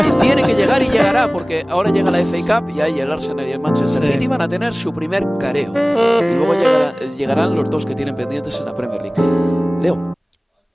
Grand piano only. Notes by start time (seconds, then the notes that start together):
0.04 C2 G2 D#3 A#3 D4 F4
1.84 F2 F3 A3 D#4 G4
2.77 C5
3.23 A4
3.66 A#2 F3 C4 D4 A4
5.18 G3 D4 F4
5.22 A#4
7.26 A2 G3
7.32 C4 D#4
7.38 A4
8.22 C5
8.54 D5
8.86 D#5
9.17 F2 F3 C#4 D#4 G#4 A4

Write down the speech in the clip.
tiene que llegar y llegará, porque ahora llega la FA Cup y ahí el Arsenal y el Manchester City van a tener su primer careo. Y luego llegará, llegarán los dos que tienen pendientes en la Premier League. Leo,